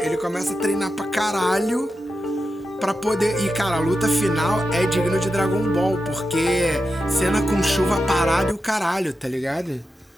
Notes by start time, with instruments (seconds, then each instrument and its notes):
Already playing: marimba A#4
0.06 marimba A4, grand piano A#4
0.33 marimba D4
0.47 grand piano G4
0.60 marimba D4, grand piano A4
0.74 grand piano G4
1.01 grand piano G4
1.14 grand piano C5
1.28 grand piano G4
1.41 grand piano A4, marimba A4
1.55 marimba A#4, grand piano F5
1.69 marimba A4, grand piano A#4
1.97 marimba D4
2.10 grand piano G4
2.24 marimba D4, grand piano A4
2.38 grand piano G4
2.65 grand piano G4
2.79 grand piano C5
2.92 grand piano G4
3.05 double bass A#1, string section D4 A4, oboe D4, grand piano A#4
3.19 marimba A#4, grand piano A5
3.33 oboe D4, marimba C5, grand piano C5
3.46 marimba A#4, grand piano D5
3.63 oboe D4
3.74 marimba D4, grand piano A4
3.88 oboe D4, grand piano A#4
4.01 marimba D4, grand piano A4
4.20 oboe D4
4.29 grand piano A4
4.42 grand piano D5
4.48 oboe D4
4.56 grand piano A4
4.69 grand piano A#4
4.76 oboe D4
4.83 marimba A#4, grand piano A5
4.96 marimba C5, grand piano C5
5.05 oboe D4
5.10 marimba A#4, grand piano D5
5.34 oboe D4, marimba D4
5.38 grand piano A4
5.52 grand piano A#4
5.62 oboe D4, marimba D4, grand piano A4
5.91 oboe D4, grand piano A4
6.06 grand piano D5
6.19 grand piano A4
6.33 double bass C2, string section E4 A#4, oboe E4, grand piano A#4
6.46 marimba A#4, grand piano G5
6.60 oboe E4, grand piano C5, marimba C5
6.73 marimba A#4, grand piano D5
6.91 oboe E4
7.01 marimba D4, grand piano G4
7.15 grand piano A#4
7.19 oboe E4
7.28 marimba D4, grand piano G4
7.47 oboe E4
7.56 grand piano G4
7.69 grand piano D5
7.76 oboe E4
7.83 marimba C4, grand piano G4
7.97 grand piano A#4
8.04 oboe E4
8.10 marimba A#4, grand piano G5
8.24 marimba C5, grand piano C5
8.32 oboe E4
8.37 marimba A#4, grand piano D5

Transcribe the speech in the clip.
ele começa a treinar pra caralho pra poder. E, cara, a luta final é digno de Dragon Ball, porque cena com chuva parada e o caralho, tá ligado?